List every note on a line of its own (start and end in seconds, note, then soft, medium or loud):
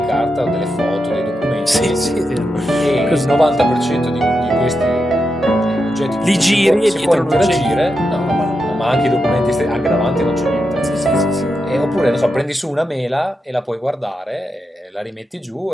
0.00 1.71 D1 medium
0.00 1.71 D2 medium
0.00 0.11 F5 medium
0.12 0.77 D3 soft
0.12 0.46 F5 medium
0.46 1.71 F3 soft
0.46 0.77 E5 medium
0.78 1.41 D3 soft
0.78 1.09 D5 medium
1.10 1.73 A3 soft
1.10 1.44 C#5 medium
1.42 1.73 D3 soft
1.42 1.75 D5 medium
1.74 3.56 D1 medium
1.74 3.56 D2 medium
1.74 2.72 A#4 medium
2.05 2.67 D3 medium
2.37 3.56 F3 medium
2.68 3.28 D3 medium
2.68 2.97 D5 medium
2.98 3.58 A#3 medium
2.98 3.27 E5 medium
3.30 3.60 D3 soft
3.30 3.61 F5 medium
3.59 5.40 E1 medium
3.59 5.41 E2 medium
3.59 4.23 G#5 loud
3.91 4.51 E3 medium
4.21 5.41 G#3 medium
4.21 4.53 F#5 loud
4.50 5.13 E3 medium
4.50 4.83 E5 loud
4.81 5.44 B3 medium
4.81 5.14 D#5 medium
5.11 5.44 E3 medium
5.11 5.45 E5 loud
5.43 6.34 C#5 medium
5.47 7.32 A1 medium
5.47 7.32 A2 medium
5.78 6.38 C#4 soft
6.09 7.31 E4 medium
6.40 7.01 C#4 soft
6.70 7.33 A4 soft
6.70 7.00 C#5 medium
7.03 7.34 C#4 soft
7.03 7.33 A5 soft
7.32 9.25 D1 medium
7.32 9.25 D2 medium
7.32 7.67 F5 medium
7.65 8.31 D3 soft
7.65 7.96 G5 medium
7.96 9.25 F3 medium
7.96 8.29 A5 medium
8.30 8.95 D3 medium
8.30 8.61 G5 medium
8.60 9.26 A3 medium
8.60 8.96 A5 medium
8.93 9.27 D3 medium
8.93 9.28 F5 medium
9.24 9.91 D5 medium
9.28 11.09 D1 medium
9.28 11.09 D2 medium
9.60 10.19 D3 medium
9.86 10.20 E5 medium
9.90 11.09 F3 medium
10.15 10.47 A#4 medium
10.21 10.81 D3 medium
10.45 10.80 C#5 medium
10.52 11.11 A#3 medium
10.76 11.07 D5 medium
10.83 11.12 D3 medium
11.06 12.02 E5 loud
11.13 12.42 G1 medium
11.13 12.42 G2 medium
11.42 12.02 A#3 medium
11.73 12.42 D4 medium
11.98 12.42 D5 medium
12.04 12.42 A#3 medium
12.35 12.42 G4 medium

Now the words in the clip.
carta o delle foto, dei documenti sì, sì, e Così. il 90% di, di questi mh, oggetti con Li giri può, si può interagire, no, no, ma, non, ma anche i documenti, anche davanti non c'è niente. Sì, sì, sì, sì. E, oppure, non so, prendi su una mela e la puoi guardare, la rimetti giù